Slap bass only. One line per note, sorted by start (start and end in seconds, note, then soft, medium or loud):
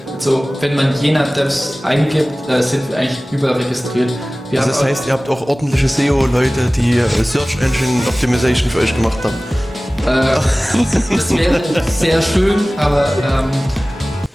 5.73 5.83 F#2 loud
6.10 6.17 F#1 loud
6.44 6.53 C#2 medium
6.57 6.87 F#2 medium
6.91 7.01 F#2 loud
7.05 7.12 F#1 medium
7.39 7.48 E2 medium
7.52 7.59 F#1 medium
7.99 8.06 B2 loud
8.33 8.42 D2 medium
8.46 8.75 D2 medium
8.80 9.11 D2 medium
9.28 9.37 A1 loud
9.51 9.60 F#2 loud
9.88 9.95 F#1 loud
10.22 10.31 C#2 medium
10.35 10.65 F#2 medium
10.69 10.79 F#2 loud
10.83 10.90 F#1 loud
11.17 11.26 E2 medium
11.30 11.37 F#1 medium
11.77 11.84 B2 loud
12.11 12.20 D2 medium
12.24 12.53 D2 medium
12.95 13.03 A1 medium
13.06 13.15 F#2 loud
13.19 13.26 B2 medium
13.29 13.38 F#2 loud
13.66 13.73 F#1 loud
14.00 14.09 C#2 medium
14.13 14.26 F#2 medium